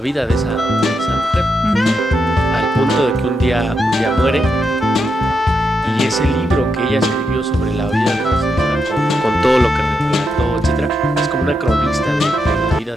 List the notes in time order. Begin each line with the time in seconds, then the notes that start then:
0.30 A1 C4 G4 B4, kick, closed hi-hat
0.58 E5
0.69 A2
0.82 D5, snare, closed hi-hat
0.98 E5
1.08 C2
1.33 A1, kick, closed hi-hat
1.73 A2 C5
1.85 snare, closed hi-hat
1.98 C4 G4 B4
2.11 E2 A4, kick
2.37 A1 C4 G4 D5, kick, closed hi-hat
2.63 C4 G4 A4
2.76 A2
2.88 C4 G4 B4, snare, closed hi-hat
3.15 C2
3.28 muted fingered electric bass stroke
3.40 A1, kick, closed hi-hat
3.77 A2 A5
3.92 G5, snare, closed hi-hat
4.05 C4 G4 B4
4.12 E5
4.17 E2 C4 G4 B4, kick
4.29 D#5
4.43 A1 C4 G4 C5 D5, kick, closed hi-hat
4.62 C5
4.80 A2 A4
4.95 A4, snare, closed hi-hat
5.21 C2
5.47 A1, kick, closed hi-hat
5.87 A2
5.98 snare, closed hi-hat
6.12 C4 G4 B4
6.24 E2, kick
6.50 A1 C4 G4 D5, kick, closed hi-hat
6.76 C4 G4 C5
6.89 A2
7.02 C4 G4 C5, snare, closed hi-hat
7.28 C2
7.41 muted fingered electric bass stroke
7.54 A1, kick, closed hi-hat
7.91 A2 A5
8.06 G5, snare, closed hi-hat
8.20 C4 G4 B4
8.25 E5
8.31 A1 C4 G4 C5, kick
8.42 D5
8.57 D2 E4 F4 C5 D5, kick, closed hi-hat
8.76 C5
8.84 snare
8.94 D3 A4
9.09 A4, snare, closed hi-hat
9.35 F2
9.49 muted fingered electric bass stroke
9.61 D2, kick, closed hi-hat
10.00 D3
10.12 snare, closed hi-hat
10.26 E4 F4 C5
10.38 A1, kick
10.64 D2 E4 F4 C5, kick, closed hi-hat
10.90 E4 F4 C5, snare
11.03 D3
11.16 E4 F4 C5, snare, closed hi-hat
11.41 F2
11.55 muted fingered electric bass stroke
11.68 D2 E5, kick, closed hi-hat
11.87 D5
12.04 D3 C5
12.20 E5, snare, closed hi-hat
12.33 E4 F4 C5
12.38 D5
12.45 A1 E4 F4 C5, kick, snare
12.55 C5
12.71 D2 E4 F4 G4 A4, kick, closed hi-hat